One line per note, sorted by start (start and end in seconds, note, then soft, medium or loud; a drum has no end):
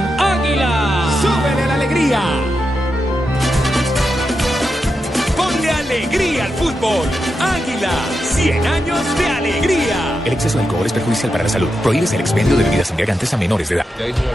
0.00 0.22 D#2 medium
0.00 0.22 G5 medium
0.05 0.22 A#3 medium
0.05 0.22 A#4 soft
0.05 0.22 G5 medium
0.21 2.20 D2 medium
0.21 0.38 A3 medium
0.21 0.37 F4 soft
0.21 0.55 D5 medium
0.21 0.37 F5 medium
0.39 0.55 D4 medium
0.39 0.56 A4 medium
0.39 0.56 A5 medium
0.55 0.72 A3 soft
0.55 0.72 F4 soft
0.55 0.63 E5 medium
0.55 0.72 F5 soft
0.71 0.89 D4 soft
0.71 0.89 A4 medium
0.71 0.87 F5 medium
0.71 0.89 A5 medium
0.88 1.05 A3 medium
0.88 1.04 F4 medium
0.88 1.04 F5 soft
0.88 1.05 G5 medium
1.05 1.23 D4 soft
1.05 1.23 A4 medium
1.05 1.13 F5 medium
1.05 1.22 A5 medium
1.22 1.39 A#3 medium
1.22 1.39 G4 soft
1.22 1.57 A#4 medium
1.22 1.38 A#5 medium
1.39 1.57 D4 soft
1.39 1.56 A#4 soft
1.39 1.57 G5 soft
1.56 1.73 A#3 soft
1.56 1.74 G4 soft
1.56 1.75 C5 medium
1.56 1.73 A#5 soft
1.73 1.90 D4 soft
1.73 2.07 A#4 medium
1.73 1.91 A#4 medium
1.73 1.90 G5 medium
1.90 2.06 A#3 soft
1.90 2.06 G4 soft
1.90 2.06 A#5 soft
2.07 2.24 D4 medium
2.07 2.25 A#4 soft
2.07 2.23 A#4 medium
2.07 2.25 G5 soft
2.23 4.10 C2 medium
2.23 4.11 C2 medium
2.23 2.72 C3 medium
2.23 2.40 C4 soft
2.23 2.40 A4 soft
2.23 2.58 C5 medium
2.23 2.40 A5 medium
2.41 2.59 F4 soft
2.41 2.59 C5 soft
2.41 2.59 C6 medium
2.57 2.76 C4 soft
2.57 2.75 A4 soft
2.57 2.75 A4 medium
2.57 2.75 A5 soft
2.75 2.93 F4 soft
2.75 2.91 A4 medium
2.75 2.93 C5 soft
2.75 2.93 C6 soft
2.92 3.09 C4 soft
2.92 3.09 A4 soft
2.92 3.00 A#4 medium
2.92 3.09 A5 soft
3.09 3.27 F4 soft
3.09 3.27 C5 soft
3.09 3.29 C5 medium
3.09 3.27 C6 soft
3.27 3.76 C3 medium
3.27 3.44 C4 soft
3.27 4.14 G4 medium
3.27 3.44 G4 soft
3.27 3.43 E6 soft
3.43 3.62 E4 soft
3.43 3.63 C5 soft
3.43 3.61 C6 soft
3.61 3.80 C4 soft
3.61 3.80 G4 soft
3.61 3.79 E6 soft
3.80 3.97 E4 soft
3.80 3.96 C5 medium
3.80 3.97 C6 soft
3.97 4.13 C4 soft
3.97 4.14 D5 medium
3.97 4.13 E6 soft
4.15 4.32 E4 soft
4.15 4.32 E5 medium
4.15 4.32 C6 soft
4.31 4.63 D2 soft
4.31 4.77 D2 soft
4.31 4.48 D4 soft
4.31 4.48 F4 soft
4.31 4.46 F5 soft
4.47 4.65 D4 soft
4.47 4.64 F4 soft
4.47 4.65 F5 soft
4.65 4.82 D4 soft
4.65 4.82 F4 soft
4.65 4.80 F5 soft
4.81 5.28 D2 soft
4.81 4.98 D4 soft
4.81 4.99 F4 soft
4.81 4.98 F5 soft
4.99 5.15 D4 soft
4.99 5.16 F4 soft
4.99 5.15 F5 soft
5.16 5.32 D4 soft
5.16 5.33 F4 soft
5.16 5.32 F5 soft
5.33 5.78 D2 soft
5.33 5.49 D4 soft
5.33 5.49 F4 soft
5.33 5.48 F5 soft
5.50 5.66 D4 soft
5.50 5.66 F4 soft
5.50 5.66 F5 soft
5.67 5.82 D4 soft
5.67 5.83 F4 soft
5.67 5.84 F5 soft
5.83 6.29 D2 soft
5.83 5.99 D4 soft
5.83 5.99 F4 soft
5.83 5.99 F5 soft
6.00 6.16 D4 soft
6.00 6.16 F4 soft
6.00 6.15 F5 soft
6.17 6.34 D4 soft
6.17 6.34 F4 soft
6.17 6.34 F5 soft
6.34 6.66 E1 soft
6.34 6.79 E2 soft
6.34 6.50 C4 soft
6.34 6.51 G4 soft
6.34 6.51 E5 soft
6.51 6.68 C4 soft
6.51 6.67 G4 soft
6.51 6.66 E5 soft
6.68 6.84 C4 soft
6.68 6.84 G4 soft
6.68 6.84 E5 soft
6.85 7.30 E2 soft
6.85 7.01 C4 soft
6.85 7.00 G4 soft
6.85 7.00 E5 soft
7.01 7.18 C4 soft
7.01 7.17 G4 soft
7.01 7.18 E5 soft
7.18 7.35 C4 soft
7.18 7.35 G4 soft
7.18 7.34 E5 soft
7.35 7.80 E2 soft
7.35 7.52 C4 soft
7.35 7.51 G4 soft
7.35 7.51 E5 soft
7.52 7.69 C4 soft
7.52 7.68 G4 soft
7.52 7.68 E5 soft
7.69 7.85 C4 soft
7.69 7.84 G4 soft
7.69 7.84 E5 soft
7.85 8.30 E2 soft
7.85 8.03 C4 soft
7.85 8.01 G4 soft
7.85 8.02 E5 soft
8.02 8.19 C4 soft
8.02 8.18 G4 soft
8.02 8.18 E5 soft
8.19 8.36 C4 soft
8.19 8.36 G4 soft
8.19 8.36 E5 soft
8.36 8.68 E1 medium
8.36 8.80 E2 medium
8.36 8.52 D4 soft
8.36 8.52 G#4 soft
8.36 8.51 E5 soft
8.52 8.68 D4 soft
8.52 8.69 G#4 soft
8.52 8.68 E5 soft
8.69 8.85 D4 soft
8.69 8.87 G#4 soft
8.69 8.84 E5 soft
8.85 9.31 E2 medium
8.85 9.02 D4 soft
8.85 9.03 G#4 medium
8.85 9.01 E5 soft
9.03 9.18 D4 soft
9.03 9.20 G#4 soft
9.03 9.17 E5 soft
9.18 9.35 D4 soft
9.18 9.37 G#4 soft
9.18 9.34 E5 medium
9.36 9.81 E2 medium
9.36 9.52 D4 soft
9.36 9.53 G#4 soft
9.36 9.51 E5 medium
9.53 9.69 D4 soft
9.53 9.71 G#4 soft
9.53 9.67 E5 soft
9.68 9.86 D4 soft
9.68 9.86 G#4 soft
9.68 9.85 E5 soft
9.86 10.32 E2 medium
9.86 10.03 D4 soft
9.86 10.04 G#4 soft
9.86 10.01 E5 medium
10.03 10.19 D4 soft
10.03 10.20 G#4 soft
10.03 10.18 E5 soft
10.19 10.37 D4 soft
10.19 10.38 G#4 soft
10.19 10.37 E5 soft
10.36 10.70 A1 medium
10.36 10.84 A2 medium
10.36 10.54 D4 soft
10.36 10.53 A4 soft
10.36 10.53 F5 soft
10.54 10.71 D4 soft
10.54 10.71 A4 soft
10.54 10.69 F5 soft
10.71 10.89 D4 soft
10.71 10.88 A4 soft
10.71 10.86 F5 soft
10.88 11.35 A2 soft
10.88 11.06 D4 soft
10.88 11.05 A4 soft
10.88 11.05 F5 soft
11.06 11.24 D4 soft
11.06 11.22 A4 soft
11.06 11.22 F5 soft
11.23 11.41 D4 soft
11.23 11.40 A4 soft
11.23 11.41 F5 soft
11.41 11.74 A1 soft
11.41 11.88 A2 soft
11.41 11.48 A2 soft
11.41 11.59 C#4 soft
11.41 11.58 A4 soft
11.41 11.58 E5 soft
11.57 11.64 A2 soft
11.57 11.76 C#4 soft
11.57 11.75 A4 soft
11.57 11.76 E5 soft
11.72 11.78 A2 soft
11.72 11.92 A4 soft
11.77 11.86 A2 soft
11.77 11.94 C#4 soft
11.77 11.94 E5 soft
11.87 11.93 A2 soft
11.93 12.40 A2 soft
11.93 12.01 A2 soft
11.93 12.10 C#4 soft
11.93 12.18 E4 medium
11.93 12.10 A4 soft
11.93 12.00 E5 soft
11.93 12.10 E5 soft
12.02 12.08 A2 soft
12.10 12.16 A2 soft
12.10 12.28 C#4 soft
12.10 12.27 A4 soft
12.10 12.27 E5 soft
12.17 12.24 A2 soft
12.17 12.28 F4 medium
12.17 12.24 F5 soft
12.26 12.32 A2 medium
12.26 12.44 G4 medium
12.26 12.45 A4 soft
12.26 12.45 E5 soft
12.26 12.34 G5 medium
12.30 12.40 A2 medium
12.30 12.46 C#4 soft
12.44 12.81 D2 medium
12.44 12.81 A2 medium
12.44 12.81 D3 medium
12.44 12.53 A3 medium
12.44 12.81 D4 medium
12.44 12.78 F4 medium
12.44 12.62 F4 medium
12.44 12.62 D5 medium
12.44 12.78 F5 medium
12.44 12.62 F5 medium
12.44 12.53 A5 medium
12.44 concert bass drum medium
12.44 crash medium
12.63 12.71 A3 medium
12.63 12.80 D4 medium
12.63 12.80 D5 medium
12.63 12.80 F5 medium
12.63 12.71 A5 medium